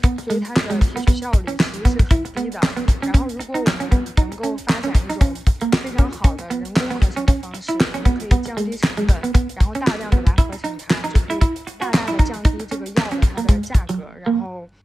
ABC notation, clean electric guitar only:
X:1
M:4/4
L:1/16
Q:"Swing 16ths" 1/4=116
K:G#m
V:1 name="Clean electric guitar"
B, z G, z2 G, z B, B, z2 C z2 B, z | E z B, z2 B, z C C z2 D z C B, z | D z C z2 C z D C z2 A, z2 C z | C z B, z2 B, z C C z2 E z C B, z |
B, z G, z2 G, z B, B, z2 C z2 B, z | E z D z2 D z E E z2 F z E D z | D z C z2 C z A, G, z2 F, z2 A, z |]